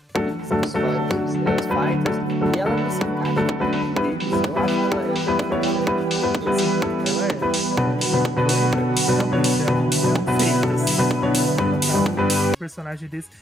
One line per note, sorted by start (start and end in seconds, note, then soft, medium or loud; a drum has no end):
0.15 3.93 D3 medium
0.15 0.26 F#3 medium
0.15 3.93 F#3 medium
0.15 0.26 A3 medium
0.15 3.93 A3 medium
0.15 0.26 D4 medium
0.15 3.93 F#4 medium
0.15 2.04 A4 medium
0.15 0.27 A4 medium
0.15 kick loud
0.39 open hi-hat medium
0.51 0.62 F#3 medium
0.51 0.62 A3 medium
0.51 0.62 D4 medium
0.51 0.62 A4 medium
0.63 kick loud
0.74 1.08 F#3 medium
0.74 1.08 A3 medium
0.74 1.08 D4 medium
0.74 1.08 A4 medium
0.87 open hi-hat medium
1.10 1.28 F#3 medium
1.10 1.28 A3 medium
1.10 1.28 D4 medium
1.10 1.28 F#4 medium
1.10 kick loud
1.35 open hi-hat medium
1.46 1.67 F#3 medium
1.46 1.67 A3 medium
1.46 1.68 D4 medium
1.46 1.68 A4 medium
1.58 kick loud
1.70 1.87 F#3 medium
1.70 1.87 A3 medium
1.70 1.88 D4 medium
1.70 1.88 B4 loud
1.82 open hi-hat medium
2.05 2.16 F#3 medium
2.05 2.17 A3 medium
2.05 2.17 D4 medium
2.05 2.17 A4 medium
2.05 3.95 B4 medium
2.05 kick loud
2.30 open hi-hat loud
2.41 2.52 F#3 medium
2.41 2.52 A3 medium
2.41 2.53 D4 medium
2.41 2.53 A4 medium
2.54 kick loud
2.65 2.98 F#3 medium
2.65 2.98 A3 medium
2.65 2.98 D4 medium
2.65 2.99 A4 medium
2.77 open hi-hat medium
3.01 3.18 F#3 medium
3.01 3.18 A3 medium
3.01 3.19 D4 medium
3.01 3.19 F#4 medium
3.01 kick loud
3.25 open hi-hat loud
3.36 3.58 F#3 medium
3.36 3.58 A3 medium
3.36 3.58 D4 medium
3.36 3.58 A4 medium
3.49 kick loud
3.60 3.78 F#3 medium
3.60 3.78 A3 medium
3.60 3.78 D4 medium
3.60 3.78 B4 medium
3.73 open hi-hat loud
3.96 7.74 E3 medium
3.96 4.07 G3 medium
3.96 7.74 G3 medium
3.96 4.07 B3 medium
3.96 7.74 B3 medium
3.96 4.07 E4 medium
3.96 7.74 G4 medium
3.96 12.55 B4 medium
3.96 4.08 B4 medium
3.96 kick loud
4.20 open hi-hat loud
4.32 4.43 G3 medium
4.32 4.43 B3 medium
4.32 4.43 E4 medium
4.32 4.43 B4 medium
4.44 kick loud
4.55 4.89 G3 medium
4.55 4.89 B3 medium
4.55 4.89 E4 medium
4.55 4.89 B4 loud
4.68 open hi-hat loud
4.91 5.09 G3 medium
4.91 5.09 B3 medium
4.91 5.09 E4 medium
4.91 5.09 A4 medium
4.91 kick loud
5.16 open hi-hat loud
5.27 5.48 G3 medium
5.27 5.48 B3 medium
5.27 5.49 E4 medium
5.27 5.49 B4 medium
5.39 kick loud
5.51 5.68 G3 medium
5.51 5.68 B3 medium
5.51 5.69 E4 medium
5.51 5.69 C#5 loud
5.63 open hi-hat loud
5.86 5.97 G3 medium
5.86 5.98 B3 medium
5.86 5.98 E4 medium
5.86 5.98 B4 medium
5.86 kick loud
6.11 open hi-hat loud
6.22 6.33 G3 medium
6.22 6.33 B3 medium
6.22 6.34 E4 medium
6.22 6.34 B4 medium
6.35 kick loud
6.46 6.79 G3 medium
6.46 6.79 B3 medium
6.46 6.79 E4 medium
6.46 6.80 B4 medium
6.58 open hi-hat loud
6.82 6.99 G3 medium
6.82 6.99 B3 medium
6.82 7.00 E4 medium
6.82 7.00 A4 medium
6.82 kick loud
7.06 open hi-hat loud
7.30 kick loud
7.41 7.52 G3 medium
7.41 7.52 B3 medium
7.41 7.53 E4 medium
7.41 7.53 B4 medium
7.54 open hi-hat loud
7.77 7.88 B2 medium
7.77 12.55 D3 medium
7.77 7.88 F#3 medium
7.77 11.55 F#3 medium
7.77 12.55 B3 medium
7.77 7.88 B3 medium
7.77 7.88 D4 medium
7.77 9.66 F#4 medium
7.77 7.89 B4 medium
7.77 kick loud
8.01 open hi-hat medium
8.13 8.24 B2 medium
8.13 8.24 F#3 medium
8.13 8.24 B3 medium
8.13 8.24 D4 medium
8.13 8.24 B4 medium
8.25 kick loud
8.36 8.70 B2 medium
8.36 8.70 F#3 medium
8.36 8.70 B3 medium
8.36 8.70 D4 medium
8.36 8.70 B4 loud
8.49 open hi-hat medium
8.72 8.90 B2 medium
8.72 8.90 F#3 medium
8.72 8.90 B3 medium
8.72 8.90 D4 medium
8.72 8.90 A4 medium
8.72 kick loud
8.97 open hi-hat loud
9.08 9.29 B2 medium
9.08 9.29 F#3 medium
9.08 9.29 B3 medium
9.08 9.30 D4 medium
9.08 9.30 B4 medium
9.20 kick loud
9.32 9.49 B2 medium
9.32 9.49 F#3 medium
9.32 9.49 B3 medium
9.32 9.50 D4 medium
9.32 9.50 C#5 loud
9.44 open hi-hat loud
9.67 9.78 B2 medium
9.67 9.79 F#3 medium
9.67 9.79 B3 medium
9.67 9.79 D4 medium
9.67 11.57 E4 medium
9.67 9.79 B4 medium
9.67 kick loud
9.92 open hi-hat medium
10.03 10.14 B2 medium
10.03 10.14 F#3 medium
10.03 10.14 B3 medium
10.03 10.15 D4 medium
10.03 10.15 B4 medium
10.16 kick loud
10.27 10.60 B2 medium
10.27 10.60 F#3 medium
10.27 10.60 B3 medium
10.27 10.60 D4 medium
10.27 10.61 B4 loud
10.39 open hi-hat medium
10.63 10.80 B2 medium
10.63 10.80 F#3 medium
10.63 10.80 B3 medium
10.63 10.81 D4 medium
10.63 10.81 A4 medium
10.63 kick loud
10.87 open hi-hat loud
10.98 11.20 B2 medium
10.98 11.20 F#3 medium
10.98 11.20 B3 medium
10.98 11.20 D4 medium
10.98 11.20 B4 medium
11.11 kick loud
11.22 11.40 B2 medium
11.22 11.40 F#3 medium
11.22 11.40 B3 medium
11.22 11.40 D4 medium
11.22 11.40 C#5 loud
11.35 open hi-hat medium
11.58 11.69 G2 medium
11.58 11.69 G3 medium
11.58 12.55 G3 medium
11.58 11.69 B3 medium
11.58 11.69 D4 medium
11.58 12.55 G4 medium
11.58 11.69 B4 medium
11.58 kick loud
11.82 open hi-hat medium
11.94 12.05 G2 medium
11.94 12.05 G3 medium
11.94 12.05 B3 medium
11.94 12.05 D4 medium
11.94 12.05 B4 medium
12.06 kick loud
12.17 12.50 G2 medium
12.17 12.51 G3 medium
12.17 12.51 B3 medium
12.17 12.51 D4 medium
12.17 12.51 B4 loud
12.30 open hi-hat medium